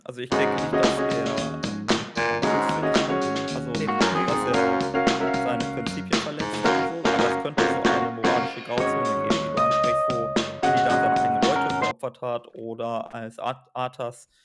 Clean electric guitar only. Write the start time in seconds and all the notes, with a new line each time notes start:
3.89 A#3 F#4
4.02 C#4 A#4
4.15 C4 G#4
7.85 A#3 F#4
8.24 A#3 F#4
11.43 A#3 F#4
11.56 C#4 A#4
11.82 D#4 C5